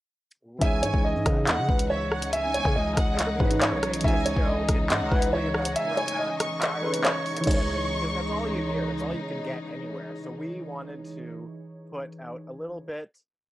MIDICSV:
0, 0, Header, 1, 7, 480
1, 0, Start_track
1, 0, Key_signature, 4, "minor"
1, 0, Tempo, 428571
1, 689, Time_signature, 4, 2, 24, 8
1, 14445, End_track
2, 0, Start_track
2, 0, Title_t, "Violin section"
2, 0, Program_c, 0, 48
2, 690, Note_on_c, 0, 80, 115
2, 1141, Note_off_c, 0, 80, 0
2, 1649, Note_on_c, 0, 78, 92
2, 2100, Note_off_c, 0, 78, 0
2, 2128, Note_on_c, 0, 76, 84
2, 2356, Note_off_c, 0, 76, 0
2, 2370, Note_on_c, 0, 78, 85
2, 2598, Note_off_c, 0, 78, 0
2, 2609, Note_on_c, 0, 80, 120
2, 3286, Note_off_c, 0, 80, 0
2, 3330, Note_on_c, 0, 78, 88
2, 4006, Note_off_c, 0, 78, 0
2, 4528, Note_on_c, 0, 80, 114
2, 4980, Note_off_c, 0, 80, 0
2, 5490, Note_on_c, 0, 78, 94
2, 5941, Note_off_c, 0, 78, 0
2, 5971, Note_on_c, 0, 76, 80
2, 6198, Note_off_c, 0, 76, 0
2, 6209, Note_on_c, 0, 78, 84
2, 6437, Note_off_c, 0, 78, 0
2, 6450, Note_on_c, 0, 80, 116
2, 7126, Note_off_c, 0, 80, 0
2, 7172, Note_on_c, 0, 85, 79
2, 8326, Note_off_c, 0, 85, 0
2, 8369, Note_on_c, 0, 85, 96
2, 9764, Note_off_c, 0, 85, 0
2, 14445, End_track
3, 0, Start_track
3, 0, Title_t, "Grand piano"
3, 0, Program_c, 1, 0
3, 689, Note_on_c, 1, 76, 114
3, 884, Note_off_c, 1, 76, 0
3, 925, Note_on_c, 1, 73, 80
3, 1122, Note_off_c, 1, 73, 0
3, 1169, Note_on_c, 1, 75, 90
3, 1846, Note_off_c, 1, 75, 0
3, 1885, Note_on_c, 1, 71, 67
3, 2082, Note_off_c, 1, 71, 0
3, 2128, Note_on_c, 1, 73, 87
3, 2579, Note_off_c, 1, 73, 0
3, 2607, Note_on_c, 1, 76, 108
3, 2803, Note_off_c, 1, 76, 0
3, 2848, Note_on_c, 1, 73, 79
3, 3043, Note_off_c, 1, 73, 0
3, 3085, Note_on_c, 1, 75, 90
3, 3764, Note_off_c, 1, 75, 0
3, 3808, Note_on_c, 1, 71, 73
3, 4003, Note_off_c, 1, 71, 0
3, 4050, Note_on_c, 1, 73, 84
3, 4501, Note_off_c, 1, 73, 0
3, 4529, Note_on_c, 1, 76, 107
3, 4724, Note_off_c, 1, 76, 0
3, 4766, Note_on_c, 1, 73, 81
3, 4962, Note_off_c, 1, 73, 0
3, 5009, Note_on_c, 1, 75, 99
3, 5686, Note_off_c, 1, 75, 0
3, 5729, Note_on_c, 1, 71, 79
3, 5924, Note_off_c, 1, 71, 0
3, 5969, Note_on_c, 1, 73, 86
3, 6420, Note_off_c, 1, 73, 0
3, 6449, Note_on_c, 1, 76, 104
3, 6644, Note_off_c, 1, 76, 0
3, 6688, Note_on_c, 1, 73, 82
3, 6884, Note_off_c, 1, 73, 0
3, 6927, Note_on_c, 1, 75, 91
3, 7605, Note_off_c, 1, 75, 0
3, 7648, Note_on_c, 1, 71, 74
3, 7843, Note_off_c, 1, 71, 0
3, 7889, Note_on_c, 1, 73, 93
3, 8340, Note_off_c, 1, 73, 0
3, 8368, Note_on_c, 1, 73, 88
3, 9764, Note_off_c, 1, 73, 0
3, 14445, End_track
4, 0, Start_track
4, 0, Title_t, "Synth keys"
4, 0, Program_c, 2, 88
4, 656, Note_on_c, 2, 52, 66
4, 674, Note_on_c, 2, 61, 67
4, 693, Note_on_c, 2, 63, 62
4, 711, Note_on_c, 2, 68, 69
4, 730, Note_on_c, 2, 73, 71
4, 869, Control_c, 2, 64, 127
4, 3748, Note_off_c, 2, 52, 0
4, 3757, Note_off_c, 2, 61, 0
4, 3766, Note_off_c, 2, 63, 0
4, 3775, Note_off_c, 2, 68, 0
4, 3785, Note_off_c, 2, 73, 0
4, 3786, Note_on_c, 2, 52, 53
4, 3795, Note_on_c, 2, 61, 46
4, 3805, Note_on_c, 2, 63, 50
4, 3814, Note_on_c, 2, 68, 48
4, 3823, Note_on_c, 2, 73, 60
4, 4479, Note_off_c, 2, 52, 0
4, 4493, Note_on_c, 2, 52, 63
4, 4499, Note_off_c, 2, 61, 0
4, 4512, Note_on_c, 2, 61, 61
4, 4516, Note_off_c, 2, 63, 0
4, 4530, Note_on_c, 2, 63, 63
4, 4531, Note_off_c, 2, 68, 0
4, 4536, Note_off_c, 2, 73, 0
4, 4546, Control_c, 2, 64, 0
4, 4548, Note_on_c, 2, 68, 62
4, 4567, Note_on_c, 2, 73, 80
4, 4774, Control_c, 2, 64, 127
4, 7586, Note_off_c, 2, 52, 0
4, 7596, Note_off_c, 2, 61, 0
4, 7604, Note_off_c, 2, 63, 0
4, 7614, Note_off_c, 2, 68, 0
4, 7623, Note_off_c, 2, 73, 0
4, 7629, Note_on_c, 2, 52, 47
4, 7639, Note_on_c, 2, 61, 47
4, 7648, Note_on_c, 2, 63, 52
4, 7657, Note_on_c, 2, 68, 44
4, 7666, Note_on_c, 2, 73, 55
4, 8281, Note_off_c, 2, 52, 0
4, 8295, Note_on_c, 2, 52, 86
4, 8330, Note_off_c, 2, 63, 0
4, 8344, Note_on_c, 2, 63, 78
4, 8364, Note_off_c, 2, 61, 0
4, 8373, Note_off_c, 2, 68, 0
4, 8378, Note_off_c, 2, 73, 0
4, 8382, Control_c, 2, 64, 0
4, 8394, Note_on_c, 2, 68, 78
4, 8443, Note_on_c, 2, 73, 95
4, 8552, Control_c, 2, 64, 127
4, 12548, Note_off_c, 2, 52, 0
4, 12597, Note_off_c, 2, 63, 0
4, 12647, Note_off_c, 2, 68, 0
4, 12696, Note_off_c, 2, 73, 0
4, 14445, End_track
5, 0, Start_track
5, 0, Title_t, "String section"
5, 0, Program_c, 3, 48
5, 689, Note_on_c, 3, 49, 82
5, 689, Note_on_c, 3, 52, 80
5, 689, Note_on_c, 3, 56, 77
5, 690, Note_on_c, 3, 63, 95
5, 8324, Note_off_c, 3, 49, 0
5, 8324, Note_off_c, 3, 52, 0
5, 8324, Note_off_c, 3, 56, 0
5, 8325, Note_off_c, 3, 63, 0
5, 8370, Note_on_c, 3, 49, 85
5, 8370, Note_on_c, 3, 63, 95
5, 8371, Note_on_c, 3, 52, 77
5, 8371, Note_on_c, 3, 56, 78
5, 12623, Note_off_c, 3, 49, 0
5, 12623, Note_off_c, 3, 63, 0
5, 12624, Note_off_c, 3, 52, 0
5, 12625, Note_off_c, 3, 56, 0
5, 14445, End_track
6, 0, Start_track
6, 0, Title_t, "808-style bass"
6, 0, Program_c, 4, 38
6, 689, Note_on_c, 4, 37, 109
6, 929, Note_on_c, 4, 44, 98
6, 946, Note_off_c, 4, 37, 0
6, 1043, Note_off_c, 4, 44, 0
6, 1050, Note_on_c, 4, 37, 102
6, 1290, Note_on_c, 4, 44, 100
6, 1306, Note_off_c, 4, 37, 0
6, 1403, Note_off_c, 4, 44, 0
6, 1409, Note_on_c, 4, 49, 108
6, 1650, Note_on_c, 4, 39, 100
6, 1667, Note_off_c, 4, 49, 0
6, 1771, Note_on_c, 4, 49, 100
6, 1787, Note_off_c, 4, 39, 0
6, 1884, Note_off_c, 4, 49, 0
6, 1890, Note_on_c, 4, 37, 103
6, 2926, Note_off_c, 4, 37, 0
6, 2970, Note_on_c, 4, 49, 105
6, 3084, Note_off_c, 4, 49, 0
6, 3089, Note_on_c, 4, 37, 110
6, 3320, Note_off_c, 4, 37, 0
6, 3328, Note_on_c, 4, 37, 105
6, 3790, Note_off_c, 4, 37, 0
6, 3808, Note_on_c, 4, 44, 106
6, 4170, Note_on_c, 4, 35, 96
6, 4187, Note_off_c, 4, 44, 0
6, 4511, Note_off_c, 4, 35, 0
6, 4528, Note_on_c, 4, 37, 119
6, 4874, Note_off_c, 4, 37, 0
6, 4889, Note_on_c, 4, 37, 103
6, 5235, Note_off_c, 4, 37, 0
6, 5249, Note_on_c, 4, 37, 107
6, 5490, Note_on_c, 4, 44, 101
6, 5507, Note_off_c, 4, 37, 0
6, 5610, Note_on_c, 4, 37, 101
6, 5627, Note_off_c, 4, 44, 0
6, 5724, Note_off_c, 4, 37, 0
6, 5729, Note_on_c, 4, 37, 107
6, 6449, Note_off_c, 4, 37, 0
6, 8369, Note_on_c, 4, 37, 112
6, 10244, Note_off_c, 4, 37, 0
6, 14445, End_track
7, 0, Start_track
7, 0, Title_t, "Drums"
7, 689, Note_on_c, 9, 36, 121
7, 689, Note_on_c, 9, 42, 93
7, 801, Note_off_c, 9, 36, 0
7, 801, Note_off_c, 9, 42, 0
7, 929, Note_on_c, 9, 42, 79
7, 1041, Note_off_c, 9, 42, 0
7, 1050, Note_on_c, 9, 36, 91
7, 1162, Note_off_c, 9, 36, 0
7, 1409, Note_on_c, 9, 36, 100
7, 1410, Note_on_c, 9, 37, 90
7, 1410, Note_on_c, 9, 42, 79
7, 1521, Note_off_c, 9, 36, 0
7, 1522, Note_off_c, 9, 37, 0
7, 1522, Note_off_c, 9, 42, 0
7, 1649, Note_on_c, 9, 39, 115
7, 1650, Note_on_c, 9, 42, 79
7, 1761, Note_off_c, 9, 39, 0
7, 1762, Note_off_c, 9, 42, 0
7, 1889, Note_on_c, 9, 36, 104
7, 2001, Note_off_c, 9, 36, 0
7, 2008, Note_on_c, 9, 42, 74
7, 2120, Note_off_c, 9, 42, 0
7, 2369, Note_on_c, 9, 37, 93
7, 2481, Note_off_c, 9, 37, 0
7, 2489, Note_on_c, 9, 42, 90
7, 2601, Note_off_c, 9, 42, 0
7, 2608, Note_on_c, 9, 42, 90
7, 2720, Note_off_c, 9, 42, 0
7, 2849, Note_on_c, 9, 42, 77
7, 2961, Note_off_c, 9, 42, 0
7, 2969, Note_on_c, 9, 36, 91
7, 3081, Note_off_c, 9, 36, 0
7, 3328, Note_on_c, 9, 37, 90
7, 3328, Note_on_c, 9, 42, 77
7, 3329, Note_on_c, 9, 36, 102
7, 3440, Note_off_c, 9, 37, 0
7, 3440, Note_off_c, 9, 42, 0
7, 3441, Note_off_c, 9, 36, 0
7, 3568, Note_on_c, 9, 39, 70
7, 3569, Note_on_c, 9, 42, 78
7, 3680, Note_off_c, 9, 39, 0
7, 3681, Note_off_c, 9, 42, 0
7, 3809, Note_on_c, 9, 36, 108
7, 3921, Note_off_c, 9, 36, 0
7, 3927, Note_on_c, 9, 42, 74
7, 4039, Note_off_c, 9, 42, 0
7, 4046, Note_on_c, 9, 39, 125
7, 4049, Note_on_c, 9, 42, 78
7, 4158, Note_off_c, 9, 39, 0
7, 4161, Note_off_c, 9, 42, 0
7, 4288, Note_on_c, 9, 37, 92
7, 4288, Note_on_c, 9, 42, 77
7, 4400, Note_off_c, 9, 37, 0
7, 4400, Note_off_c, 9, 42, 0
7, 4407, Note_on_c, 9, 42, 83
7, 4488, Note_off_c, 9, 42, 0
7, 4488, Note_on_c, 9, 42, 66
7, 4528, Note_on_c, 9, 36, 125
7, 4568, Note_off_c, 9, 42, 0
7, 4568, Note_on_c, 9, 42, 52
7, 4640, Note_off_c, 9, 36, 0
7, 4680, Note_off_c, 9, 42, 0
7, 4768, Note_on_c, 9, 42, 80
7, 4880, Note_off_c, 9, 42, 0
7, 4889, Note_on_c, 9, 36, 90
7, 5001, Note_off_c, 9, 36, 0
7, 5248, Note_on_c, 9, 37, 94
7, 5248, Note_on_c, 9, 42, 77
7, 5249, Note_on_c, 9, 36, 104
7, 5360, Note_off_c, 9, 37, 0
7, 5360, Note_off_c, 9, 42, 0
7, 5361, Note_off_c, 9, 36, 0
7, 5489, Note_on_c, 9, 39, 120
7, 5490, Note_on_c, 9, 42, 80
7, 5601, Note_off_c, 9, 39, 0
7, 5602, Note_off_c, 9, 42, 0
7, 5729, Note_on_c, 9, 36, 106
7, 5841, Note_off_c, 9, 36, 0
7, 5848, Note_on_c, 9, 42, 71
7, 5960, Note_off_c, 9, 42, 0
7, 6210, Note_on_c, 9, 37, 95
7, 6322, Note_off_c, 9, 37, 0
7, 6330, Note_on_c, 9, 42, 91
7, 6442, Note_off_c, 9, 42, 0
7, 6449, Note_on_c, 9, 42, 92
7, 6561, Note_off_c, 9, 42, 0
7, 6690, Note_on_c, 9, 42, 49
7, 6802, Note_off_c, 9, 42, 0
7, 6810, Note_on_c, 9, 42, 82
7, 6922, Note_off_c, 9, 42, 0
7, 7169, Note_on_c, 9, 42, 79
7, 7170, Note_on_c, 9, 37, 91
7, 7281, Note_off_c, 9, 42, 0
7, 7282, Note_off_c, 9, 37, 0
7, 7410, Note_on_c, 9, 39, 72
7, 7411, Note_on_c, 9, 42, 80
7, 7522, Note_off_c, 9, 39, 0
7, 7523, Note_off_c, 9, 42, 0
7, 7768, Note_on_c, 9, 42, 72
7, 7880, Note_off_c, 9, 42, 0
7, 7888, Note_on_c, 9, 39, 119
7, 7891, Note_on_c, 9, 42, 77
7, 8000, Note_off_c, 9, 39, 0
7, 8003, Note_off_c, 9, 42, 0
7, 8130, Note_on_c, 9, 46, 55
7, 8242, Note_off_c, 9, 46, 0
7, 8249, Note_on_c, 9, 42, 51
7, 8329, Note_off_c, 9, 42, 0
7, 8329, Note_on_c, 9, 42, 66
7, 8369, Note_on_c, 9, 36, 110
7, 8369, Note_on_c, 9, 49, 88
7, 8410, Note_off_c, 9, 42, 0
7, 8410, Note_on_c, 9, 42, 86
7, 8481, Note_off_c, 9, 36, 0
7, 8481, Note_off_c, 9, 49, 0
7, 8522, Note_off_c, 9, 42, 0
7, 14445, End_track
0, 0, End_of_file